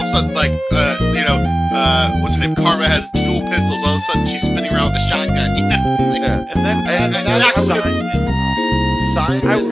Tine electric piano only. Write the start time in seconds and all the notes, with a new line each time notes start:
Already playing: F3 A#3 D#4 G#4 C5
0.71 F3 A#3 D#4 G#4 C5
1.00 F3 A#3 D#4 G#4 A#4
1.28 F3 A#3 D#4 G#4 C5
1.70 F#3 B3 E4 A4 D5
2.57 G3 C4 F4 A#4 D#5 F5
2.87 G5
3.14 F#3 B3 E4 A4 D5
4.14 F#3 B3 E4 A4 D5
4.42 F#3 B3 E4 A4 D5
4.70 F#3 B3 E4 A4 E5
5.13 G3 C4 F4 A#4 D#5
5.98 A#3 C#4 E4 G4 C5
6.56 F3 A#3 D#4 G#4 C5
7.56 F3 A#3 D#4 G#4 C5
7.85 F3 A#3 D#4 G#4 D#5
8.13 F3 A#3 D#4 G#4 A#4
8.56 A#3 D#4 E4 G#4 C5
9.42 A#3 D#4 E4 G#4 A#4